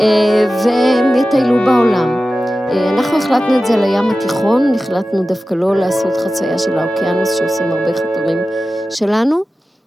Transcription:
0.00 trombone A2, lute A2 A3 C#4
0.05 cornet E4, recorder C#5
0.27 cornet F#4
0.49 cornet G4
0.71 cornet A4, recorder C#5
0.92 cornet F#4
1.15 cornet G4
1.34 lute B2 D4 F#4, trombone B2, cornet F#4, recorder D5
2.27 recorder C#5 D5
2.67 trombone G2, lute B3 D4 G4, cornet D4
2.71 lute G2, recorder B4
3.39 cornet G4, recorder B4
3.62 cornet A4
3.86 cornet B4
4.08 trombone A2, lute A2 A3 C#4 E4, cornet A4, recorder C#5
5.67 trombone A2, lute A2, cornet A4, recorder D5
5.73 lute A3, recorder C#5
5.83 lute C#4
5.89 lute E4
5.96 lute C#5

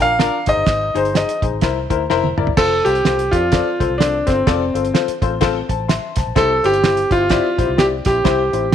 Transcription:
0.00 fingered electric bass A#1, upright piano D4 F4 A#4, grand piano F5
0.19 upright piano D4 F4 A#4, snare, closed hi-hat
0.46 fingered electric bass G#1, upright piano D#4 G#4 C5, grand piano D#5, kick, closed hi-hat
0.57 fingered electric bass G1
0.66 fingered electric bass G#1, kick, snare, closed hi-hat
0.95 fingered electric bass G1, upright piano D#4 G#4 C5, grand piano C5, closed hi-hat
1.05 closed hi-hat
1.14 upright piano D#4 G#4 C5, grand piano D#5, snare, closed hi-hat
1.29 closed hi-hat
1.42 fingered electric bass A#1, upright piano D#4 G#4 C5, kick, closed hi-hat
1.53 fingered electric bass G#1
1.61 fingered electric bass C2, upright piano E4 A#4 C5, kick, snare, closed hi-hat
1.90 fingered electric bass D2, upright piano E4 A#4 C5, kick, closed hi-hat
2.10 fingered electric bass F1, upright piano E4 A#4 C5, snare
2.24 high tom
2.37 fingered electric bass G1, upright piano E4 A#4 D5, mid tom
2.47 floor tom
2.57 fingered electric bass F1, upright piano C4 F4 A4 C5, grand piano A4, kick, snare, crash
2.85 fingered electric bass C2, upright piano C4 F4 A4 C5, grand piano G4, closed hi-hat
2.95 closed hi-hat
3.04 fingered electric bass C2, upright piano C4 F4 A4 C5, snare, closed hi-hat
3.19 closed hi-hat
3.31 fingered electric bass F2, upright piano C4 F4 A4 D5, grand piano F4, kick, closed hi-hat
3.52 upright piano C4 F4 A4 D5, kick, snare, closed hi-hat
3.80 fingered electric bass C2, upright piano C4 F4 A4 C5, kick, closed hi-hat
3.90 fingered electric bass C2
3.98 upright piano C4 F4 A4 C5, grand piano D4, snare, closed hi-hat
4.27 fingered electric bass G1, grand piano C4, upright piano C4 F4 A4 C5, kick, snare, closed hi-hat
4.47 fingered electric bass F1, upright piano C4 F4 A4 D5, kick, snare, closed hi-hat
4.74 fingered electric bass G1, upright piano C4 F4 A4 C5, closed hi-hat
4.85 closed hi-hat
4.94 upright piano C4 F4 A4 C5, snare, closed hi-hat
5.08 muted fingered electric bass stroke, closed hi-hat
5.22 fingered electric bass A1, upright piano C4 F4 A4 C5, kick, closed hi-hat
5.41 upright piano C4 F4 A4 C5, kick, snare, closed hi-hat
5.69 fingered electric bass A1, upright piano C5 A5, kick, closed hi-hat
5.88 upright piano E5 C6, snare, closed hi-hat
6.16 fingered electric bass C2, upright piano C5 A5, kick, snare, closed hi-hat
6.27 fingered electric bass A#1
6.36 fingered electric bass C2, upright piano C4 E4 G4 C5, grand piano A4, kick, snare, closed hi-hat
6.63 fingered electric bass G1, upright piano C4 E4 G4 C5, grand piano G4, closed hi-hat
6.74 closed hi-hat
6.83 upright piano C4 E4 G4 C5, snare, closed hi-hat
6.97 closed hi-hat
7.11 fingered electric bass G1, upright piano C4 E4 G4 C5, grand piano F4, kick, closed hi-hat
7.29 upright piano C4 E4 G4 D5, kick, snare, closed hi-hat
7.58 fingered electric bass A#1, upright piano C4 E4 G4 C5, kick, closed hi-hat
7.69 fingered electric bass C2
7.77 upright piano C4 E4 G4 D5, grand piano G4, snare, closed hi-hat
8.05 fingered electric bass A#1, upright piano C4 E4 G4 C5, grand piano G4, kick, snare, closed hi-hat
8.24 fingered electric bass C2, upright piano C4 E4 G4 C5, kick, snare, closed hi-hat
8.53 fingered electric bass A1, upright piano C4 E4 G4 C5, closed hi-hat

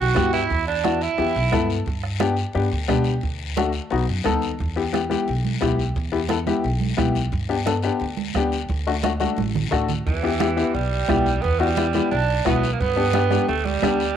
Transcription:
0.00 upright bass B1, tenor saxophone F#4
0.15 upright bass G2, upright piano B3 E4 G4, bombo low, bombo rim, high conga, short guiro
0.33 tenor saxophone E4, short guiro
0.50 upright bass E2, bombo low, high conga, long guiro
0.68 tenor saxophone D4
0.84 upright piano B3 E4 F#4, bombo rim, high conga, short guiro
1.01 tenor saxophone E4, short guiro
1.18 upright bass E2, upright piano B3 E4 G4, high conga, long guiro
1.36 upright bass B1
1.52 upright piano B3 E4 A4, bombo low, bombo rim, high conga, short guiro
1.70 short guiro
1.86 upright bass G2, bombo low, high conga, long guiro
2.03 bombo rim
2.19 upright piano B3 D4 G4, bombo rim, high conga, short guiro
2.37 short guiro
2.53 upright bass G2, upright piano B3 D4 G4, high conga, long guiro
2.72 upright bass D2
2.88 upright bass B2, upright piano B3 D4 G4, bombo low, bombo rim, high conga, short guiro
3.04 short guiro
3.21 upright bass D2, bombo low, high conga, long guiro
3.56 upright piano A3 D4 F#4, bombo rim, high conga, short guiro
3.73 short guiro
3.91 upright bass B1, upright piano B3 D#4 F#4, high conga, long guiro
4.10 upright bass F#2
4.24 upright bass D#2, upright piano B3 D#4 A4, bombo low, bombo rim, high conga, short guiro
4.42 short guiro
4.59 upright bass E2, bombo low, high conga, long guiro
4.76 upright piano B3 E4 G4
4.93 upright piano B3 E4 G4, bombo rim, high conga, short guiro
5.10 upright piano B3 E4 G4, high conga, short guiro
5.27 upright bass B1, high conga, long guiro
5.45 high conga
5.61 upright bass B1, upright piano B3 E4 G4, bombo low, bombo rim, high conga, short guiro
5.79 short guiro
5.95 upright bass E2, bombo low, high conga, long guiro
6.12 upright piano B3 E4 G4
6.29 upright piano B3 E4 A4, bombo rim, high conga, short guiro
6.47 upright piano B3 E4 G4, high conga, short guiro
6.63 upright bass B1, high conga, long guiro
6.81 high conga
6.97 upright bass B1, upright piano B3 E4 G4, bombo low, bombo rim, high conga, short guiro
7.15 short guiro
7.32 upright bass G2, bombo low, high conga, long guiro
7.49 upright piano B3 D4 G4
7.66 upright piano B3 D4 A4, bombo rim, high conga, short guiro
7.82 upright piano B3 D4 G4, short guiro
8.00 upright bass D2, high conga, long guiro
8.17 high conga
8.34 upright bass D2, upright piano B3 D4 G4, bombo low, bombo rim, high conga, short guiro
8.52 short guiro
8.69 upright bass D2, bombo low, high conga, long guiro
8.87 upright piano A3 D4 F#4
9.03 upright piano A3 D4 F#4, bombo rim, high conga, short guiro
9.20 upright piano A3 D4 F#4, high conga, short guiro
9.37 upright bass A1, high conga, long guiro
9.55 low conga
9.71 upright bass A1, upright piano A3 D4 F#4, bombo low, bombo rim, short guiro
9.88 low conga, short guiro
10.06 upright bass E2, tenor saxophone E3, bombo low, high conga, long guiro
10.23 upright piano B3 E4 G4, bombo rim
10.40 upright piano B3 E4 G4, bombo rim, high conga, short guiro
10.57 upright piano B3 E4 G4, short guiro
10.74 upright bass B1, tenor saxophone G3, high conga, long guiro
11.08 upright bass B1, upright piano B3 E4 G4, bombo low, bombo rim, high conga, short guiro
11.26 short guiro
11.42 upright bass E2, tenor saxophone B3, bombo low, high conga, long guiro
11.60 tenor saxophone G3, upright piano B3 E4 F#4
11.76 upright piano B3 E4 G4, bombo rim, high conga, short guiro
11.93 upright piano B3 E4 G4, high conga, short guiro
12.11 upright bass B1, tenor saxophone D4, high conga, long guiro
12.45 upright bass B1, upright piano B3 E4 F#4, tenor saxophone B3, bombo low, bombo rim, high conga, short guiro
12.63 short guiro
12.72 tenor saxophone A#3
12.80 upright bass G2, tenor saxophone B3, bombo low, high conga, long guiro
12.96 upright piano B3 D4 G4
13.13 upright piano B3 D4 G4, bombo rim, high conga, short guiro
13.30 upright piano B3 D4 G4, high conga, short guiro
13.48 upright bass D2, tenor saxophone A3, high conga, long guiro
13.65 tenor saxophone G3, high conga
13.82 upright bass D2, upright piano B3 D4 G4, bombo low, bombo rim, high conga, short guiro
14.00 short guiro

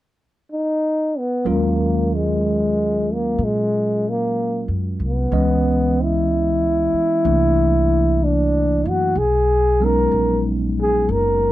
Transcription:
0.52 trombone D#4
1.18 trombone B3
1.45 upright bass D#2, tine electric piano F#3 G#3 C#4 F4 A#4, trombone A#3
2.16 trombone G#3
3.14 trombone A#3
3.38 upright bass A#2
3.44 trombone G#3
4.09 trombone A#3
4.68 upright bass F#2
5.00 upright bass C2
5.06 trombone B3
5.32 upright bass C#2, tine electric piano E3 G#3 B3 C#4 D#5
6.02 trombone E4
6.93 muted upright bass stroke
7.24 upright bass C2, tine electric piano E3 A3 A#3 D4 E4
8.24 trombone D4
8.85 upright bass F#2, trombone F#4
9.15 upright bass B1, trombone G#4
9.80 tine electric piano F#3 G#3 B3 C#4
9.84 tine electric piano D#4, trombone A#4
10.11 upright bass A#1
10.81 trombone G#4
11.09 upright bass F#1, trombone A#4

